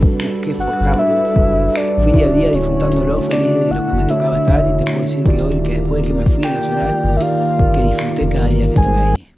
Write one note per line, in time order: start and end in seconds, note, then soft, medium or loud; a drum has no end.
0.00 0.43 G3 medium
0.00 2.11 G3 medium
0.00 0.43 D4 medium
0.00 2.11 D4 medium
0.00 0.44 F#4 medium
0.00 5.22 F#4 medium
0.00 0.44 A4 medium
0.00 2.11 A4 medium
0.00 0.45 B4 medium
0.00 2.11 B4 medium
0.00 kick loud
0.20 finger snap loud
0.58 0.67 G1 soft
0.58 1.00 F#5 loud
0.80 0.94 G1 medium
0.96 1.24 G3 medium
0.96 1.24 D4 medium
0.96 1.24 F#4 medium
0.96 1.25 A4 medium
0.96 1.25 B4 medium
0.96 1.78 E5 loud
1.35 1.69 F#1 medium
1.35 2.11 G3 medium
1.35 2.11 D4 medium
1.35 2.12 F#4 medium
1.35 2.12 A4 medium
1.35 2.12 B4 medium
1.35 kick medium
1.76 2.56 D5 loud
1.76 finger snap loud
1.97 2.11 A1 medium
2.12 2.47 D1 loud
2.12 3.39 D3 medium
2.12 5.23 D3 medium
2.12 5.23 A3 medium
2.12 3.40 D4 medium
2.12 5.23 D4 medium
2.12 5.22 E4 medium
2.12 3.40 E4 medium
2.12 3.40 F#4 medium
2.12 3.41 E5 medium
2.12 kick loud
2.53 3.19 D1 loud
2.53 3.32 C#5 loud
2.53 closed hi-hat medium
2.92 closed hi-hat medium
3.31 3.73 D5 medium
3.31 finger snap loud
3.31 closed hi-hat medium
3.70 3.79 F#1 soft
3.70 4.11 F#5 loud
3.92 4.06 F#1 medium
4.08 4.35 D3 medium
4.08 4.36 D4 medium
4.08 4.36 E4 medium
4.08 4.37 F#4 medium
4.08 4.37 C#5 medium
4.08 5.26 E5 medium
4.08 closed hi-hat medium
4.32 4.38 E1 soft
4.47 4.81 E1 medium
4.47 5.22 D3 medium
4.47 5.23 D4 medium
4.47 5.23 E4 medium
4.47 5.24 F#4 medium
4.47 5.24 C#5 medium
4.47 kick medium
4.86 finger snap loud
4.86 closed hi-hat medium
5.25 6.24 D#1 loud
5.25 6.51 D#3 medium
5.25 8.73 D#3 medium
5.25 8.73 A#3 medium
5.25 6.51 D#4 medium
5.25 8.73 F4 medium
5.25 6.52 F4 medium
5.25 6.52 G4 medium
5.25 9.16 A#4 medium
5.25 8.73 D5 medium
5.25 6.53 D5 loud
5.25 kick loud
5.25 closed hi-hat medium
5.39 closed hi-hat soft
5.52 closed hi-hat soft
5.65 closed hi-hat medium
6.04 closed hi-hat medium
6.26 kick loud
6.43 7.18 G5 loud
6.43 finger snap loud
6.43 closed hi-hat medium
6.81 6.90 G1 soft
7.04 7.18 G1 medium
7.17 7.47 D#3 medium
7.17 7.47 D#4 medium
7.17 7.23 E5 medium
7.17 closed hi-hat medium
7.21 7.48 F4 medium
7.21 7.48 G4 medium
7.21 7.49 D5 medium
7.21 8.38 F5 loud
7.58 7.92 G1 medium
7.58 8.34 D#3 medium
7.58 8.34 D#4 medium
7.58 8.35 F4 medium
7.58 8.35 G4 medium
7.58 8.36 A#4 medium
7.58 kick medium
7.98 finger snap loud
7.98 closed hi-hat medium
8.21 8.39 F1 medium
8.37 8.70 G1 medium
8.37 closed hi-hat medium
8.50 closed hi-hat soft
8.64 closed hi-hat soft
8.75 9.16 G#1 loud
8.75 9.16 G3 medium
8.75 9.16 G#3 medium
8.75 9.16 A#3 medium
8.75 9.16 C4 medium
8.75 9.16 D#4 medium
8.75 9.16 A#4 medium
8.75 8.85 B4 medium
8.75 9.16 G#5 loud
8.75 kick loud
8.75 closed hi-hat medium
8.85 9.16 C5 medium